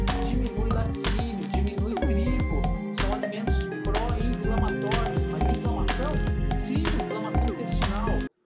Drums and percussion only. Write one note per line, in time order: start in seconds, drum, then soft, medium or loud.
0.09 kick loud
0.09 clap loud
0.09 percussion blips medium
0.12 percussion blips soft
0.15 percussion blips soft
0.19 closed hi-hat medium
0.19 percussion blips soft
0.22 percussion blips soft
0.25 percussion blips soft
0.28 percussion blips soft
0.30 percussion blips soft
0.46 closed hi-hat soft
0.71 kick loud
0.71 percussion blips medium
0.73 kick medium
0.78 kick medium
0.81 kick medium
0.86 kick soft
0.89 kick soft
0.95 closed hi-hat soft
1.05 clap loud
1.19 kick loud
1.19 closed hi-hat medium
1.19 percussion blips medium
1.43 closed hi-hat soft
1.46 closed hi-hat soft
1.50 closed hi-hat soft
1.54 closed hi-hat soft
1.54 percussion blips medium
1.58 closed hi-hat soft
1.62 closed hi-hat soft
1.67 closed hi-hat medium
1.78 kick loud
1.92 high tom soft
1.97 closed hi-hat medium
1.97 percussion blips medium
2.02 mid tom medium
2.40 kick loud
2.40 closed hi-hat medium
2.64 closed hi-hat medium
2.64 percussion blips medium
2.99 clap loud
3.12 closed hi-hat medium
3.12 percussion blips medium
3.47 kick loud
3.47 percussion blips medium
3.61 closed hi-hat medium
3.85 closed hi-hat medium
3.96 clap loud
3.96 percussion blips medium
4.09 kick loud
4.09 closed hi-hat medium
4.33 closed hi-hat medium
4.58 kick loud
4.58 percussion blips medium
4.68 closed hi-hat medium
4.82 closed hi-hat soft
4.87 closed hi-hat soft
4.93 clap loud
4.93 closed hi-hat soft
4.99 closed hi-hat soft
5.06 closed hi-hat medium
5.06 percussion blips medium
5.17 kick loud
5.41 percussion blips soft
5.45 percussion blips soft
5.49 percussion blips soft
5.55 closed hi-hat medium
5.65 kick loud
5.89 clap loud
5.89 percussion blips medium
6.03 closed hi-hat medium
6.06 closed hi-hat medium
6.08 closed hi-hat soft
6.11 closed hi-hat soft
6.17 closed hi-hat soft
6.20 closed hi-hat soft
6.24 closed hi-hat soft
6.27 kick loud
6.27 closed hi-hat soft
6.51 closed hi-hat medium
6.51 percussion blips medium
6.75 kick loud
6.86 clap loud
7.00 closed hi-hat medium
7.00 percussion blips soft
7.35 kick loud
7.35 percussion blips soft
7.38 percussion blips soft
7.41 percussion blips soft
7.45 closed hi-hat medium
7.45 high tom medium
7.45 percussion blips soft
7.72 closed hi-hat medium
7.83 kick loud
7.83 clap loud
7.83 percussion blips medium
7.96 closed hi-hat medium
8.21 closed hi-hat medium